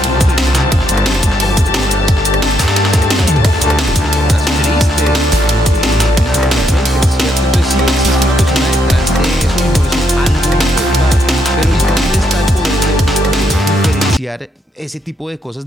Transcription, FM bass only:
0.89 G1
1.23 G1
2.59 G2
3.62 D2
3.96 D2
6.34 C2
6.68 C2
8.05 C2
9.07 F1
9.41 F1
11.80 G1
12.14 G1
13.50 G2

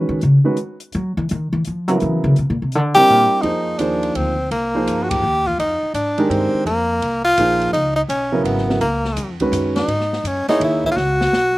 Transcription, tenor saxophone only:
2.95 G4
3.42 D#4
3.78 D4
4.16 C4
4.51 A#3
5.03 F#4
5.10 G4
5.47 F4
5.60 D#4
5.95 D4
6.30 C4
6.66 A#3
7.25 F4
7.73 D#4
7.96 D#4
8.09 C#4
8.45 B3
8.81 A#3
9.76 D#4
10.27 C#4
10.49 D#4
10.64 E4
10.86 E4
10.91 F4
10.97 F#4

